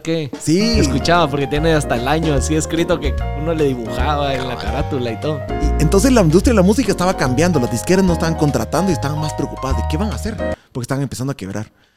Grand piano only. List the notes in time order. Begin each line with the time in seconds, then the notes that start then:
0.60 G4 A#4 D#5
0.74 G3 A#3 C#4 F4
1.01 A#4 C#5 F5
1.42 G5
1.57 A#4 C#5 F5
1.82 G3 A#3 C#4 F4 D#5
1.98 F5
2.24 F4 G4 C#5
2.65 C5
2.77 G3 A#3 C#4 F4 A#4
3.05 C#5
3.21 A#4 C#5 F5
3.86 G3 A#3 C#4 F4 G4 A#4 D#5
4.27 A#4 C#5 F5
4.68 A#4 C#5 G5
5.08 F5
5.24 D#5
5.41 E5
5.48 G#3 A#3 C#4 F4 G#4 C#5 F5
6.85 G3 A#3 C#4 F4
7.13 A#4 C5 F#5
7.53 C5 D#5 G#5
7.95 A#5
8.08 F#3 A#3 C4 D#4 C5 D#5 G#5
8.36 F#5
8.77 C5 D#5 G#5
9.17 D#5 F#5 A#5
9.58 C6
9.72 D#5 F#5 A#5
10.00 G#5
10.38 F#3 A#3 C4 D#4 F#4 C5 D#5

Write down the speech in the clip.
qué Sí. escuchaba porque tiene hasta el año así escrito que uno le dibujaba en la carátula y todo. Y entonces la industria de la música estaba cambiando, las disqueras no estaban contratando y estaban más preocupadas de qué van a hacer, porque estaban empezando a quebrar.